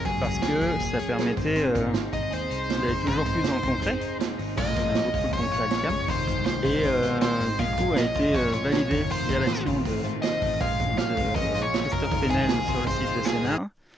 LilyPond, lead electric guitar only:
\new Staff \with { instrumentName = "Lead electric guitar" } { \time 4/4 \key bes \minor \tempo 4 = 159 aes'4 aes'2~ aes'8 r8 | r4. ees''8 c''2 | c''2. r4 | ees''2 des''2 |
c''4 c''2 c''4 | f''4 ees''4 des''8 des''4. | c''4. r4. ees''4 | f''4 f''4 ees''8. des''8. bes'8~ |
bes'8 aes'4. c''4 aes'4 | }